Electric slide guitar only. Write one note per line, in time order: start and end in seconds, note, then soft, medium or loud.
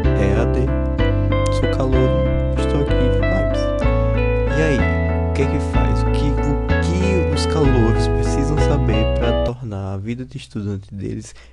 0.05 0.63 G4 medium
1.00 1.08 B4 loud
1.32 1.63 C5 medium
1.63 1.72 B4 loud
1.95 2.53 C5 medium
2.59 2.87 A4 medium
2.90 3.18 B4 medium
3.23 3.54 E5 loud
3.54 3.85 D5 loud
3.86 4.17 C#5 loud
4.17 4.49 B4 medium
4.50 4.81 C#5 medium
4.82 5.78 E5 loud
5.75 6.66 A4 medium
6.72 6.80 C#5 loud
7.04 7.35 B4 medium
7.36 7.66 A4 medium
7.66 8.62 G#4 medium
8.61 8.69 B4 loud
8.93 9.23 C#5 medium
9.24 9.48 D5 loud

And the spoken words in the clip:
É AD, sou calor, estou aqui, vibes. E aí, o que é que faz? O que, o que os calouros precisam saber para tornar a vida de estudante deles